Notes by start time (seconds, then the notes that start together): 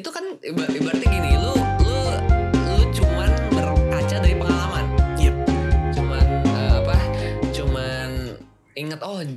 0.57 snare
0.69 snare
0.81 snare
0.94 snare
1.06 F1 F3 G3 C4 F4 F5, kick, closed hi-hat
1.30 G3 C4 D#4 F4 G4, kick, closed hi-hat
1.55 G1 F3 G3 C4 F4 G5, snare, closed hi-hat
1.79 G1 G3 C4 D#4 F4 G4, kick, closed hi-hat
2.04 F1 F3 G3 C4 F4 G4 A#4 F5, closed hi-hat
2.29 F1 G3 C4 F4 G#4 F5, kick, closed hi-hat
2.54 C2 F3 G3 C4 F4 G4 C5, snare, closed hi-hat
2.78 A#1 G3 C4 F4 G#4 C5, kick, closed hi-hat
3.02 C2 C3 D#3 G3 C4 F4 G4 D#5, kick, closed hi-hat
3.27 G3 C4 D#4 G4, kick, closed hi-hat
3.51 F2 C3 D#3 G3 C4 G4 C5, snare, closed hi-hat
3.76 D#2 G3 C4 D#4 G4, kick, closed hi-hat
4.00 G2 D#3 G3 C4 G4 A#4, closed hi-hat
4.25 D#2 G3 C4 F4 G4 G#4, kick, closed hi-hat
4.49 C3 D#3 G3 C4 G4 C5, snare, closed hi-hat
4.74 C2 G3 C4 G4 G#4 C5, closed hi-hat
4.98 C#2 C#3 G#3 C#4 F4 F5, kick, closed hi-hat
5.22 G#3 C#4 F4 G#4, kick, closed hi-hat
5.46 D#2 C#3 G#3 C#4 F4 G5, snare, closed hi-hat
5.71 D#2 G#3 C#4 F4 G#4, kick, closed hi-hat
5.96 C#2 C#3 G#3 C#4 F4 A#4 F5, closed hi-hat
6.20 C#2 G#3 C#4 F4 G#4, kick, closed hi-hat
6.45 G#2 C#3 G#3 C#4 F4 G#4 C#5, snare, closed hi-hat
6.69 G1 G#3 C#4 F4 A#4 C#5, kick, closed hi-hat
6.93 G#1 G#2 D#3 G#3 C4 D#4 G4 C5, kick, closed hi-hat
7.18 G#3 C4 D#4 F4 G#4, closed hi-hat
7.42 C2 G#2 D#3 G#3 C4, snare, closed hi-hat
7.46 D#4
7.67 A#1 G#3 C4 D#4 F4 G#4, kick, closed hi-hat
7.91 C2 D#3 G#3 C4 D#4 A#4, closed hi-hat
8.16 G#1 G#3 C4 D#4 F4 G#4, kick, closed hi-hat
8.40 G#2 D#3 G#3 C4 D#4 G#4 C5, snare, closed hi-hat
8.64 G1 G#3 C4 D#4 G#4 C5, closed hi-hat